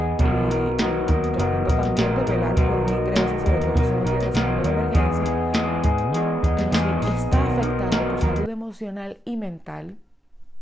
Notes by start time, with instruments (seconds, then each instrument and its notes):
Already playing: picked electric bass E2, clean electric guitar B3 D#4 G#4
0.19 picked electric bass B1, clean electric guitar B2 D#3 F#3 B3 D#4 A#4, kick, closed hi-hat
0.49 clean electric guitar F#3 B3 D#4 A#4, closed hi-hat
0.78 clean electric guitar B2 D#3 F#3 B3 D#4 A#4, snare, closed hi-hat
1.08 picked electric bass D#2, clean electric guitar F#3 B3 D#4 A#4, kick, closed hi-hat
1.24 closed hi-hat
1.37 picked electric bass F#1, clean electric guitar F#3 B3 D#4 A#4, closed hi-hat
1.67 picked electric bass A#1, clean electric guitar F#3 B3 D#4 A#4, kick, closed hi-hat
1.83 snare, closed hi-hat
1.97 picked electric bass A#1, clean electric guitar B2 D#3 F#3 B3 D#4 A#4, snare, closed hi-hat
2.26 picked electric bass A#1, clean electric guitar F#3 B3 D#4 A#4, closed hi-hat
2.56 picked electric bass B1, clean electric guitar B2 D#3 F#3 B3 D#4 A#4, kick, closed hi-hat
2.85 clean electric guitar F#3 B3 D#4 A#4, closed hi-hat
3.15 clean electric guitar B2 D#3 F#3 B3 D#4 A#4, snare, closed hi-hat
3.45 picked electric bass D#2, clean electric guitar F#3 B3 D#4 A#4, kick, closed hi-hat
3.61 closed hi-hat
3.74 picked electric bass B2, clean electric guitar F#3 B3 D#4 A#4, kick, closed hi-hat
4.04 picked electric bass B1, clean electric guitar F#3 B3 D#4 A#4, closed hi-hat
4.20 snare, closed hi-hat
4.34 picked electric bass B1, clean electric guitar B2 D#3 F#3 B3 D#4 A#4, snare, closed hi-hat
4.63 picked electric bass D#2, clean electric guitar F#3 B3 D#4 A#4, closed hi-hat
4.94 picked electric bass E2, clean electric guitar E3 G#3 B3 D#4 G#4, kick, closed hi-hat
5.23 clean electric guitar B3 D#4 G#4, closed hi-hat
5.53 clean electric guitar E3 G#3 B3 D#4 G#4, snare, closed hi-hat
5.83 picked electric bass G#2, clean electric guitar B3 D#4 G#4, kick, closed hi-hat
5.98 closed hi-hat
6.12 picked electric bass E3, clean electric guitar G#3 B3 D#4 G#4, closed hi-hat
6.42 picked electric bass E2, clean electric guitar B3 D#4 G#4, kick, closed hi-hat
6.58 snare, closed hi-hat
6.72 picked electric bass E2, clean electric guitar E3 G#3 B3 D#4 G#4, snare, closed hi-hat
7.02 picked electric bass A#1, clean electric guitar B3 D#4 G#4, open hi-hat
7.32 picked electric bass B1, clean electric guitar B2 D#3 F#3 B3 D#4 A#4, kick, closed hi-hat
7.61 clean electric guitar F#3 B3 D#4 A#4, closed hi-hat
7.91 clean electric guitar B2 D#3 F#3 B3 D#4 A#4, snare, closed hi-hat
8.21 picked electric bass D#2, clean electric guitar F#3 B3 D#4 A#4, kick, closed hi-hat
8.36 closed hi-hat